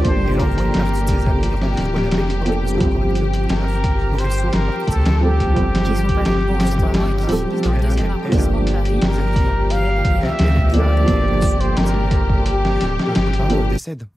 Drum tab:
HH |x-xxx-x-x-x-xxx-|x-xxx-x-x-x-xx-x|xx-xx-x-x-x-x-x-|x-xxx-x-x-x-x-x-|
SD |----o----oooo---|----o-----o--o--|-o--o-o-o-------|----o------oo---|
BD |o-o---oo--------|o-----o-----o--o|o--o---o--------|o-----o---o--o--|

HH |x-xxx-x-x-x-xxx-|
SD |----o----oooo---|
BD |o-o---oo--------|